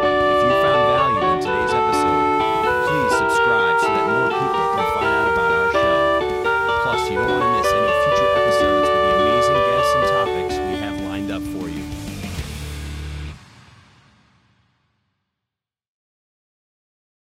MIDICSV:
0, 0, Header, 1, 3, 480
1, 0, Start_track
1, 0, Key_signature, 2, "major"
1, 0, Tempo, 475813
1, 1225, Time_signature, 4, 2, 24, 8
1, 14246, End_track
2, 0, Start_track
2, 0, Title_t, "Melodica"
2, 0, Program_c, 0, 22
2, 42, Note_on_c, 0, 74, 127
2, 1005, Note_on_c, 0, 73, 97
2, 1021, Note_off_c, 0, 74, 0
2, 1168, Note_on_c, 0, 74, 72
2, 1180, Note_off_c, 0, 73, 0
2, 1226, Note_off_c, 0, 74, 0
2, 1241, Note_on_c, 0, 73, 105
2, 1345, Note_off_c, 0, 73, 0
2, 1486, Note_on_c, 0, 71, 85
2, 1722, Note_off_c, 0, 71, 0
2, 1726, Note_on_c, 0, 69, 100
2, 2685, Note_on_c, 0, 71, 99
2, 2703, Note_off_c, 0, 69, 0
2, 3149, Note_on_c, 0, 70, 111
2, 3168, Note_off_c, 0, 71, 0
2, 3880, Note_on_c, 0, 69, 95
2, 3887, Note_off_c, 0, 70, 0
2, 4095, Note_off_c, 0, 69, 0
2, 4109, Note_on_c, 0, 70, 95
2, 4329, Note_off_c, 0, 70, 0
2, 4361, Note_on_c, 0, 67, 83
2, 4829, Note_on_c, 0, 69, 93
2, 4845, Note_off_c, 0, 67, 0
2, 5072, Note_off_c, 0, 69, 0
2, 5084, Note_on_c, 0, 70, 100
2, 5753, Note_off_c, 0, 70, 0
2, 5792, Note_on_c, 0, 74, 103
2, 6234, Note_off_c, 0, 74, 0
2, 6504, Note_on_c, 0, 70, 97
2, 6987, Note_on_c, 0, 69, 96
2, 6998, Note_off_c, 0, 70, 0
2, 7094, Note_off_c, 0, 69, 0
2, 7221, Note_on_c, 0, 71, 93
2, 7469, Note_off_c, 0, 71, 0
2, 7471, Note_on_c, 0, 73, 95
2, 7690, Note_off_c, 0, 73, 0
2, 7707, Note_on_c, 0, 74, 116
2, 10308, Note_off_c, 0, 74, 0
2, 14246, End_track
3, 0, Start_track
3, 0, Title_t, "Clean electric guitar"
3, 0, Program_c, 1, 27
3, 27, Note_on_c, 1, 66, 92
3, 33, Note_on_c, 1, 62, 72
3, 477, Note_off_c, 1, 66, 0
3, 480, Note_off_c, 1, 62, 0
3, 504, Note_on_c, 1, 67, 82
3, 513, Note_on_c, 1, 64, 61
3, 739, Note_off_c, 1, 64, 0
3, 743, Note_on_c, 1, 69, 89
3, 744, Note_off_c, 1, 67, 0
3, 752, Note_on_c, 1, 66, 71
3, 981, Note_off_c, 1, 69, 0
3, 985, Note_on_c, 1, 73, 72
3, 988, Note_off_c, 1, 66, 0
3, 994, Note_on_c, 1, 69, 62
3, 1222, Note_off_c, 1, 69, 0
3, 1225, Note_off_c, 1, 73, 0
3, 1226, Note_on_c, 1, 66, 101
3, 1235, Note_on_c, 1, 62, 72
3, 1460, Note_off_c, 1, 66, 0
3, 1466, Note_on_c, 1, 69, 72
3, 1470, Note_off_c, 1, 62, 0
3, 1472, Note_on_c, 1, 66, 61
3, 1692, Note_off_c, 1, 69, 0
3, 1701, Note_off_c, 1, 66, 0
3, 1705, Note_on_c, 1, 69, 71
3, 1713, Note_on_c, 1, 66, 57
3, 1932, Note_off_c, 1, 66, 0
3, 1944, Note_off_c, 1, 69, 0
3, 1944, Note_on_c, 1, 66, 87
3, 1953, Note_on_c, 1, 62, 69
3, 2395, Note_off_c, 1, 66, 0
3, 2400, Note_off_c, 1, 62, 0
3, 2422, Note_on_c, 1, 67, 82
3, 2428, Note_on_c, 1, 64, 62
3, 2655, Note_off_c, 1, 64, 0
3, 2659, Note_on_c, 1, 69, 89
3, 2662, Note_off_c, 1, 67, 0
3, 2668, Note_on_c, 1, 66, 67
3, 2892, Note_off_c, 1, 69, 0
3, 2897, Note_on_c, 1, 73, 75
3, 2900, Note_off_c, 1, 66, 0
3, 2904, Note_on_c, 1, 69, 60
3, 3135, Note_off_c, 1, 69, 0
3, 3139, Note_on_c, 1, 67, 93
3, 3140, Note_off_c, 1, 73, 0
3, 3148, Note_on_c, 1, 64, 74
3, 3374, Note_off_c, 1, 67, 0
3, 3376, Note_off_c, 1, 64, 0
3, 3380, Note_on_c, 1, 70, 80
3, 3386, Note_on_c, 1, 67, 65
3, 3608, Note_off_c, 1, 70, 0
3, 3615, Note_off_c, 1, 67, 0
3, 3620, Note_on_c, 1, 70, 75
3, 3627, Note_on_c, 1, 67, 60
3, 3845, Note_off_c, 1, 67, 0
3, 3857, Note_on_c, 1, 67, 100
3, 3859, Note_off_c, 1, 70, 0
3, 3863, Note_on_c, 1, 64, 74
3, 4311, Note_off_c, 1, 67, 0
3, 4314, Note_off_c, 1, 64, 0
3, 4340, Note_on_c, 1, 69, 80
3, 4348, Note_on_c, 1, 66, 64
3, 4573, Note_off_c, 1, 69, 0
3, 4577, Note_on_c, 1, 70, 87
3, 4582, Note_off_c, 1, 66, 0
3, 4586, Note_on_c, 1, 67, 65
3, 4815, Note_off_c, 1, 70, 0
3, 4819, Note_on_c, 1, 74, 77
3, 4823, Note_off_c, 1, 67, 0
3, 4827, Note_on_c, 1, 70, 58
3, 5054, Note_off_c, 1, 70, 0
3, 5058, Note_on_c, 1, 67, 96
3, 5060, Note_off_c, 1, 74, 0
3, 5068, Note_on_c, 1, 64, 72
3, 5300, Note_off_c, 1, 67, 0
3, 5305, Note_off_c, 1, 64, 0
3, 5305, Note_on_c, 1, 70, 73
3, 5314, Note_on_c, 1, 67, 57
3, 5533, Note_off_c, 1, 70, 0
3, 5541, Note_off_c, 1, 67, 0
3, 5545, Note_on_c, 1, 70, 78
3, 5553, Note_on_c, 1, 67, 57
3, 5778, Note_off_c, 1, 67, 0
3, 5783, Note_off_c, 1, 70, 0
3, 5790, Note_on_c, 1, 67, 90
3, 5797, Note_on_c, 1, 64, 75
3, 6238, Note_off_c, 1, 67, 0
3, 6241, Note_off_c, 1, 64, 0
3, 6262, Note_on_c, 1, 69, 79
3, 6270, Note_on_c, 1, 66, 64
3, 6498, Note_off_c, 1, 69, 0
3, 6502, Note_on_c, 1, 70, 84
3, 6506, Note_off_c, 1, 66, 0
3, 6511, Note_on_c, 1, 67, 67
3, 6742, Note_off_c, 1, 70, 0
3, 6744, Note_on_c, 1, 74, 76
3, 6747, Note_off_c, 1, 67, 0
3, 6753, Note_on_c, 1, 70, 62
3, 6982, Note_off_c, 1, 70, 0
3, 6983, Note_off_c, 1, 74, 0
3, 6986, Note_on_c, 1, 69, 102
3, 6995, Note_on_c, 1, 66, 74
3, 7323, Note_off_c, 1, 69, 0
3, 7327, Note_off_c, 1, 66, 0
3, 7346, Note_on_c, 1, 66, 84
3, 7355, Note_on_c, 1, 62, 62
3, 7464, Note_off_c, 1, 66, 0
3, 7466, Note_on_c, 1, 69, 70
3, 7469, Note_off_c, 1, 62, 0
3, 7475, Note_on_c, 1, 66, 56
3, 7700, Note_off_c, 1, 69, 0
3, 7704, Note_on_c, 1, 71, 89
3, 7708, Note_off_c, 1, 66, 0
3, 7712, Note_on_c, 1, 67, 62
3, 7944, Note_off_c, 1, 71, 0
3, 7946, Note_on_c, 1, 73, 81
3, 7948, Note_off_c, 1, 67, 0
3, 7955, Note_on_c, 1, 69, 67
3, 8181, Note_off_c, 1, 69, 0
3, 8185, Note_off_c, 1, 73, 0
3, 8186, Note_on_c, 1, 71, 85
3, 8195, Note_on_c, 1, 67, 57
3, 8424, Note_off_c, 1, 71, 0
3, 8428, Note_on_c, 1, 69, 87
3, 8430, Note_off_c, 1, 67, 0
3, 8436, Note_on_c, 1, 66, 64
3, 8661, Note_off_c, 1, 66, 0
3, 8666, Note_off_c, 1, 69, 0
3, 8673, Note_on_c, 1, 66, 75
3, 8681, Note_on_c, 1, 62, 60
3, 8906, Note_off_c, 1, 66, 0
3, 8909, Note_on_c, 1, 69, 96
3, 8912, Note_off_c, 1, 62, 0
3, 8918, Note_on_c, 1, 66, 77
3, 9245, Note_off_c, 1, 69, 0
3, 9250, Note_off_c, 1, 66, 0
3, 9269, Note_on_c, 1, 66, 72
3, 9279, Note_on_c, 1, 62, 61
3, 9387, Note_off_c, 1, 66, 0
3, 9389, Note_on_c, 1, 69, 71
3, 9392, Note_off_c, 1, 62, 0
3, 9398, Note_on_c, 1, 66, 59
3, 9624, Note_off_c, 1, 69, 0
3, 9628, Note_on_c, 1, 71, 82
3, 9632, Note_off_c, 1, 66, 0
3, 9639, Note_on_c, 1, 67, 67
3, 9867, Note_off_c, 1, 71, 0
3, 9868, Note_on_c, 1, 73, 77
3, 9872, Note_off_c, 1, 67, 0
3, 9876, Note_on_c, 1, 69, 69
3, 10102, Note_off_c, 1, 69, 0
3, 10106, Note_on_c, 1, 71, 75
3, 10107, Note_off_c, 1, 73, 0
3, 10112, Note_on_c, 1, 67, 64
3, 10344, Note_off_c, 1, 71, 0
3, 10348, Note_on_c, 1, 69, 81
3, 10349, Note_off_c, 1, 67, 0
3, 10355, Note_on_c, 1, 66, 67
3, 10573, Note_off_c, 1, 66, 0
3, 10581, Note_off_c, 1, 69, 0
3, 10585, Note_on_c, 1, 66, 71
3, 10594, Note_on_c, 1, 62, 54
3, 10813, Note_off_c, 1, 62, 0
3, 10825, Note_on_c, 1, 62, 72
3, 10826, Note_off_c, 1, 66, 0
3, 12228, Note_off_c, 1, 62, 0
3, 14246, End_track
0, 0, End_of_file